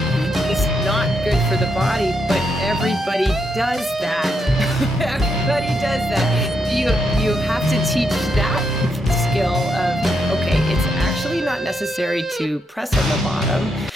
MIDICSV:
0, 0, Header, 1, 5, 480
1, 0, Start_track
1, 0, Key_signature, -3, "minor"
1, 0, Tempo, 967742
1, 653, Time_signature, 4, 2, 24, 8
1, 6892, End_track
2, 0, Start_track
2, 0, Title_t, "Lead electric guitar"
2, 0, Program_c, 0, 29
2, 0, Note_on_c, 0, 72, 81
2, 152, Note_off_c, 0, 72, 0
2, 178, Note_on_c, 0, 75, 90
2, 663, Note_on_c, 0, 77, 109
2, 671, Note_off_c, 0, 75, 0
2, 1149, Note_on_c, 0, 82, 108
2, 1155, Note_off_c, 0, 77, 0
2, 1367, Note_off_c, 0, 82, 0
2, 1392, Note_on_c, 0, 79, 96
2, 1609, Note_off_c, 0, 79, 0
2, 1636, Note_on_c, 0, 77, 106
2, 1851, Note_off_c, 0, 77, 0
2, 1875, Note_on_c, 0, 75, 82
2, 2178, Note_off_c, 0, 75, 0
2, 2178, Note_on_c, 0, 74, 82
2, 2328, Note_off_c, 0, 74, 0
2, 2590, Note_on_c, 0, 77, 114
2, 3078, Note_on_c, 0, 75, 107
2, 3080, Note_off_c, 0, 77, 0
2, 3554, Note_off_c, 0, 75, 0
2, 3560, Note_on_c, 0, 75, 96
2, 4044, Note_off_c, 0, 75, 0
2, 4046, Note_on_c, 0, 72, 95
2, 4373, Note_off_c, 0, 72, 0
2, 4513, Note_on_c, 0, 77, 103
2, 4990, Note_on_c, 0, 75, 85
2, 5000, Note_off_c, 0, 77, 0
2, 5231, Note_off_c, 0, 75, 0
2, 5235, Note_on_c, 0, 72, 73
2, 6163, Note_off_c, 0, 72, 0
2, 6892, End_track
3, 0, Start_track
3, 0, Title_t, "Distorted electric guitar"
3, 0, Program_c, 1, 30
3, 54, Note_on_c, 1, 36, 70
3, 245, Note_off_c, 1, 36, 0
3, 295, Note_on_c, 1, 36, 94
3, 527, Note_off_c, 1, 36, 0
3, 536, Note_on_c, 1, 36, 70
3, 653, Note_off_c, 1, 36, 0
3, 655, Note_on_c, 1, 46, 105
3, 767, Note_off_c, 1, 46, 0
3, 779, Note_on_c, 1, 36, 70
3, 892, Note_off_c, 1, 36, 0
3, 898, Note_on_c, 1, 36, 75
3, 1089, Note_off_c, 1, 36, 0
3, 1139, Note_on_c, 1, 41, 102
3, 1371, Note_off_c, 1, 41, 0
3, 2223, Note_on_c, 1, 36, 106
3, 2454, Note_off_c, 1, 36, 0
3, 2462, Note_on_c, 1, 36, 78
3, 2574, Note_off_c, 1, 36, 0
3, 2580, Note_on_c, 1, 36, 114
3, 2693, Note_off_c, 1, 36, 0
3, 2699, Note_on_c, 1, 36, 66
3, 2814, Note_off_c, 1, 36, 0
3, 2820, Note_on_c, 1, 36, 78
3, 3012, Note_off_c, 1, 36, 0
3, 3059, Note_on_c, 1, 46, 96
3, 3173, Note_off_c, 1, 46, 0
3, 3176, Note_on_c, 1, 36, 83
3, 3370, Note_off_c, 1, 36, 0
3, 3418, Note_on_c, 1, 36, 95
3, 3532, Note_off_c, 1, 36, 0
3, 3542, Note_on_c, 1, 36, 71
3, 3734, Note_off_c, 1, 36, 0
3, 3779, Note_on_c, 1, 39, 100
3, 3893, Note_off_c, 1, 39, 0
3, 3896, Note_on_c, 1, 36, 74
3, 4090, Note_off_c, 1, 36, 0
3, 4137, Note_on_c, 1, 36, 97
3, 4367, Note_off_c, 1, 36, 0
3, 4373, Note_on_c, 1, 36, 77
3, 4485, Note_off_c, 1, 36, 0
3, 4487, Note_on_c, 1, 46, 100
3, 4606, Note_off_c, 1, 46, 0
3, 4615, Note_on_c, 1, 36, 65
3, 4729, Note_off_c, 1, 36, 0
3, 4735, Note_on_c, 1, 36, 78
3, 4929, Note_off_c, 1, 36, 0
3, 4973, Note_on_c, 1, 41, 98
3, 5208, Note_off_c, 1, 41, 0
3, 5217, Note_on_c, 1, 39, 91
3, 5330, Note_off_c, 1, 39, 0
3, 5337, Note_on_c, 1, 41, 98
3, 5450, Note_off_c, 1, 41, 0
3, 6413, Note_on_c, 1, 36, 107
3, 6523, Note_off_c, 1, 36, 0
3, 6529, Note_on_c, 1, 36, 72
3, 6647, Note_off_c, 1, 36, 0
3, 6653, Note_on_c, 1, 36, 76
3, 6843, Note_off_c, 1, 36, 0
3, 6892, End_track
4, 0, Start_track
4, 0, Title_t, "Picked electric bass"
4, 0, Program_c, 2, 34
4, 56, Note_on_c, 2, 24, 85
4, 278, Note_off_c, 2, 24, 0
4, 294, Note_on_c, 2, 24, 97
4, 517, Note_off_c, 2, 24, 0
4, 538, Note_on_c, 2, 24, 86
4, 647, Note_off_c, 2, 24, 0
4, 655, Note_on_c, 2, 34, 88
4, 766, Note_off_c, 2, 34, 0
4, 782, Note_on_c, 2, 24, 77
4, 890, Note_off_c, 2, 24, 0
4, 900, Note_on_c, 2, 24, 67
4, 1122, Note_off_c, 2, 24, 0
4, 1140, Note_on_c, 2, 29, 92
4, 1362, Note_off_c, 2, 29, 0
4, 2218, Note_on_c, 2, 24, 93
4, 2442, Note_off_c, 2, 24, 0
4, 2464, Note_on_c, 2, 24, 78
4, 2574, Note_off_c, 2, 24, 0
4, 2581, Note_on_c, 2, 24, 85
4, 2693, Note_off_c, 2, 24, 0
4, 2699, Note_on_c, 2, 24, 75
4, 2811, Note_off_c, 2, 24, 0
4, 2821, Note_on_c, 2, 24, 75
4, 3044, Note_off_c, 2, 24, 0
4, 3053, Note_on_c, 2, 34, 98
4, 3169, Note_off_c, 2, 34, 0
4, 3179, Note_on_c, 2, 24, 76
4, 3403, Note_off_c, 2, 24, 0
4, 3419, Note_on_c, 2, 24, 95
4, 3532, Note_off_c, 2, 24, 0
4, 3542, Note_on_c, 2, 24, 80
4, 3765, Note_off_c, 2, 24, 0
4, 3774, Note_on_c, 2, 27, 90
4, 3889, Note_off_c, 2, 27, 0
4, 3897, Note_on_c, 2, 24, 76
4, 4122, Note_off_c, 2, 24, 0
4, 4138, Note_on_c, 2, 24, 98
4, 4363, Note_off_c, 2, 24, 0
4, 4377, Note_on_c, 2, 24, 77
4, 4490, Note_off_c, 2, 24, 0
4, 4499, Note_on_c, 2, 34, 92
4, 4611, Note_off_c, 2, 34, 0
4, 4618, Note_on_c, 2, 24, 82
4, 4731, Note_off_c, 2, 24, 0
4, 4734, Note_on_c, 2, 24, 72
4, 4960, Note_off_c, 2, 24, 0
4, 4977, Note_on_c, 2, 29, 89
4, 5201, Note_off_c, 2, 29, 0
4, 5220, Note_on_c, 2, 27, 85
4, 5331, Note_off_c, 2, 27, 0
4, 5338, Note_on_c, 2, 29, 91
4, 5449, Note_off_c, 2, 29, 0
4, 6414, Note_on_c, 2, 24, 89
4, 6524, Note_off_c, 2, 24, 0
4, 6533, Note_on_c, 2, 24, 84
4, 6644, Note_off_c, 2, 24, 0
4, 6659, Note_on_c, 2, 24, 70
4, 6878, Note_off_c, 2, 24, 0
4, 6892, End_track
5, 0, Start_track
5, 0, Title_t, "Drums"
5, 164, Note_on_c, 9, 46, 70
5, 173, Note_on_c, 9, 38, 106
5, 214, Note_off_c, 9, 46, 0
5, 223, Note_off_c, 9, 38, 0
5, 291, Note_on_c, 9, 36, 100
5, 340, Note_off_c, 9, 36, 0
5, 407, Note_on_c, 9, 46, 56
5, 457, Note_off_c, 9, 46, 0
5, 651, Note_on_c, 9, 46, 83
5, 654, Note_on_c, 9, 36, 103
5, 701, Note_off_c, 9, 46, 0
5, 703, Note_off_c, 9, 36, 0
5, 896, Note_on_c, 9, 46, 59
5, 946, Note_off_c, 9, 46, 0
5, 1135, Note_on_c, 9, 46, 80
5, 1143, Note_on_c, 9, 38, 114
5, 1184, Note_off_c, 9, 46, 0
5, 1193, Note_off_c, 9, 38, 0
5, 1266, Note_on_c, 9, 38, 36
5, 1315, Note_off_c, 9, 38, 0
5, 1379, Note_on_c, 9, 46, 59
5, 1428, Note_off_c, 9, 46, 0
5, 1614, Note_on_c, 9, 46, 76
5, 1617, Note_on_c, 9, 36, 109
5, 1664, Note_off_c, 9, 46, 0
5, 1667, Note_off_c, 9, 36, 0
5, 1853, Note_on_c, 9, 46, 59
5, 1902, Note_off_c, 9, 46, 0
5, 1983, Note_on_c, 9, 38, 33
5, 2032, Note_off_c, 9, 38, 0
5, 2094, Note_on_c, 9, 46, 73
5, 2102, Note_on_c, 9, 38, 109
5, 2144, Note_off_c, 9, 46, 0
5, 2152, Note_off_c, 9, 38, 0
5, 2218, Note_on_c, 9, 36, 102
5, 2267, Note_off_c, 9, 36, 0
5, 2338, Note_on_c, 9, 46, 58
5, 2387, Note_off_c, 9, 46, 0
5, 2577, Note_on_c, 9, 36, 107
5, 2578, Note_on_c, 9, 46, 71
5, 2627, Note_off_c, 9, 36, 0
5, 2628, Note_off_c, 9, 46, 0
5, 2814, Note_on_c, 9, 46, 44
5, 2864, Note_off_c, 9, 46, 0
5, 3052, Note_on_c, 9, 46, 68
5, 3061, Note_on_c, 9, 38, 125
5, 3102, Note_off_c, 9, 46, 0
5, 3110, Note_off_c, 9, 38, 0
5, 3299, Note_on_c, 9, 46, 52
5, 3348, Note_off_c, 9, 46, 0
5, 3418, Note_on_c, 9, 36, 108
5, 3467, Note_off_c, 9, 36, 0
5, 3539, Note_on_c, 9, 36, 91
5, 3540, Note_on_c, 9, 46, 78
5, 3588, Note_off_c, 9, 36, 0
5, 3589, Note_off_c, 9, 46, 0
5, 3779, Note_on_c, 9, 46, 51
5, 3829, Note_off_c, 9, 46, 0
5, 4015, Note_on_c, 9, 46, 72
5, 4024, Note_on_c, 9, 38, 104
5, 4065, Note_off_c, 9, 46, 0
5, 4073, Note_off_c, 9, 38, 0
5, 4137, Note_on_c, 9, 36, 102
5, 4187, Note_off_c, 9, 36, 0
5, 4253, Note_on_c, 9, 46, 61
5, 4303, Note_off_c, 9, 46, 0
5, 4493, Note_on_c, 9, 46, 77
5, 4497, Note_on_c, 9, 36, 99
5, 4543, Note_off_c, 9, 46, 0
5, 4547, Note_off_c, 9, 36, 0
5, 4736, Note_on_c, 9, 46, 53
5, 4785, Note_off_c, 9, 46, 0
5, 4975, Note_on_c, 9, 46, 81
5, 4983, Note_on_c, 9, 38, 125
5, 5025, Note_off_c, 9, 46, 0
5, 5033, Note_off_c, 9, 38, 0
5, 5215, Note_on_c, 9, 46, 55
5, 5217, Note_on_c, 9, 36, 104
5, 5265, Note_off_c, 9, 46, 0
5, 5267, Note_off_c, 9, 36, 0
5, 5337, Note_on_c, 9, 36, 102
5, 5386, Note_off_c, 9, 36, 0
5, 5457, Note_on_c, 9, 36, 101
5, 5458, Note_on_c, 9, 49, 102
5, 5507, Note_off_c, 9, 36, 0
5, 5507, Note_off_c, 9, 49, 0
5, 6411, Note_on_c, 9, 49, 126
5, 6413, Note_on_c, 9, 36, 112
5, 6461, Note_off_c, 9, 49, 0
5, 6462, Note_off_c, 9, 36, 0
5, 6655, Note_on_c, 9, 51, 75
5, 6704, Note_off_c, 9, 51, 0
5, 6892, End_track
0, 0, End_of_file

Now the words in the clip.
Mm-hmm. It's not good for the body, but everybody does that. everybody does that. Yes. You you have to teach that skill of okay, it's actually not necessary to press on the bottom,